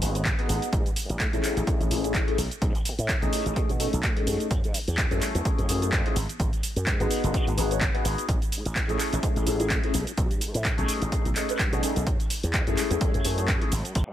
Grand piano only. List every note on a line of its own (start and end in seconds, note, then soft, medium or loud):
0.01 0.13 B3 medium
0.01 0.13 D#4 medium
0.01 0.13 F#4 medium
0.01 0.13 G#4 medium
0.15 0.25 B3 medium
0.15 0.25 D#4 medium
0.15 0.25 F#4 medium
0.15 0.25 C#5 medium
0.38 0.46 B3 medium
0.38 0.47 D#4 medium
0.38 0.47 F#4 medium
0.38 0.47 G#4 loud
0.48 0.67 B3 medium
0.48 0.68 D#4 medium
0.48 0.68 F#4 medium
0.48 0.68 G#4 medium
1.33 1.64 A3 medium
1.33 1.65 C#4 medium
1.33 1.65 E4 medium
1.33 1.65 G#4 medium
1.67 1.86 C#4 medium
1.67 1.86 E4 medium
1.67 1.86 G#4 medium
1.90 2.02 A3 medium
1.90 2.02 C#4 medium
1.90 2.02 E4 medium
1.90 2.02 G#4 medium
2.04 2.24 A3 medium
2.04 2.24 C#4 medium
2.04 2.24 E4 medium
2.04 2.25 G#4 medium
2.27 2.37 A3 medium
2.27 2.37 C#4 medium
2.27 2.37 E4 medium
2.27 2.37 G#4 medium
3.22 3.53 A3 medium
3.22 3.54 C#4 medium
3.22 3.54 D#4 medium
3.22 3.54 G#4 loud
3.56 3.69 A3 medium
3.56 3.69 C#4 medium
3.56 3.69 D#4 medium
3.56 3.69 G#4 loud
3.79 3.92 A3 medium
3.79 3.92 C#4 medium
3.79 3.93 D#4 medium
3.79 3.93 A4 loud
4.16 4.25 A3 medium
4.16 4.25 C#4 medium
4.16 4.25 D#4 medium
4.16 4.26 G#4 medium
4.26 4.45 A3 medium
4.26 4.45 C#4 medium
4.26 4.46 D#4 medium
4.26 4.46 G#4 medium
5.11 5.42 A3 medium
5.11 5.43 C#4 medium
5.11 5.43 E4 medium
5.11 5.43 G#4 medium
5.45 5.64 A3 medium
5.45 5.64 C#4 medium
5.45 5.64 E4 medium
5.45 5.64 G#4 medium
5.68 5.80 A3 medium
5.68 5.80 C#4 medium
5.68 5.80 E4 medium
5.68 5.80 G#4 medium
5.82 6.02 A3 medium
5.82 6.02 C#4 medium
5.82 6.03 E4 medium
5.82 6.03 G#4 medium
6.05 6.15 A3 medium
6.05 6.15 C#4 medium
6.05 6.15 E4 medium
6.05 6.15 G#4 medium
7.00 7.31 B3 loud
7.00 7.32 D#4 medium
7.00 7.32 F#4 medium
7.00 7.32 G#4 loud
7.34 7.47 B3 medium
7.34 7.47 D#4 medium
7.34 7.47 F#4 medium
7.34 7.47 G#4 loud
7.57 7.69 B3 medium
7.57 7.69 D#4 medium
7.57 7.69 F#4 medium
7.57 7.69 G#4 medium
7.71 7.81 B3 medium
7.71 7.81 D#4 medium
7.71 7.81 F#4 medium
7.71 7.81 C#5 medium
7.94 8.02 B3 medium
7.94 8.02 D#4 medium
7.94 8.03 F#4 medium
7.94 8.03 G#4 loud
8.04 8.23 B3 medium
8.04 8.24 D#4 medium
8.04 8.24 F#4 medium
8.04 8.24 G#4 medium
8.89 9.20 A3 medium
8.89 9.20 C#4 medium
8.89 9.21 E4 medium
8.89 9.21 G#4 medium
9.23 9.42 A3 medium
9.23 9.42 C#4 medium
9.23 9.42 E4 medium
9.23 9.42 G#4 medium
9.46 9.58 A3 medium
9.46 9.58 C#4 medium
9.46 9.58 E4 medium
9.46 9.58 G#4 medium
9.59 9.80 A3 medium
9.59 9.80 C#4 medium
9.59 9.80 E4 medium
9.59 9.81 G#4 medium
9.83 9.93 A3 medium
9.83 9.93 C#4 medium
9.83 9.93 E4 medium
9.83 9.93 G#4 medium
10.77 11.09 A3 loud
10.77 11.10 C#4 medium
10.77 11.10 D#4 medium
10.77 11.10 G#4 loud
11.12 11.25 A3 medium
11.12 11.25 C#4 medium
11.12 11.25 D#4 medium
11.12 11.25 G#4 loud
11.36 11.47 A3 medium
11.36 11.47 C#4 medium
11.36 11.47 D#4 medium
11.36 11.47 G#4 medium
11.49 11.59 A3 medium
11.49 11.59 C#4 medium
11.49 11.59 D#4 medium
11.49 11.59 B4 medium
11.72 11.80 A3 medium
11.72 11.81 C#4 medium
11.72 11.81 D#4 medium
11.72 11.81 G#4 loud
11.83 12.02 A3 medium
11.83 12.02 C#4 medium
11.83 12.02 D#4 medium
11.83 12.02 G#4 medium
12.67 12.99 A3 medium
12.67 12.99 C#4 medium
12.67 12.99 E4 medium
12.67 12.99 G#4 medium
13.01 13.20 A3 medium
13.01 13.20 C#4 medium
13.01 13.20 E4 medium
13.01 13.20 G#4 medium
13.24 13.36 A3 medium
13.24 13.36 C#4 medium
13.24 13.36 E4 medium
13.24 13.36 G#4 medium
13.38 13.58 A3 medium
13.38 13.58 C#4 medium
13.38 13.59 E4 medium
13.38 13.59 G#4 medium
13.61 13.71 A3 medium
13.61 13.71 C#4 medium
13.61 13.71 E4 medium
13.61 13.71 G#4 medium